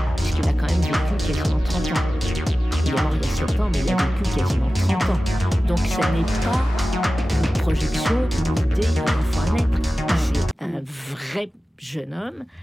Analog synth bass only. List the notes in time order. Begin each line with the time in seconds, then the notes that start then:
0.18 D#1
0.69 D#2
1.19 D#1
1.59 D#1
1.70 D#1
2.21 D#1
2.72 D#2
3.23 D#1
3.62 F#1
3.74 F#1
4.24 F#1
4.75 F#2
5.26 F#1
5.66 F#1
5.77 F#1
6.28 F#1
6.79 F#1
7.30 C#2
7.69 D#1
7.80 D#1
8.31 D#1
8.82 D#2
9.33 D#1
9.72 D#1
9.84 D#1
10.35 D#1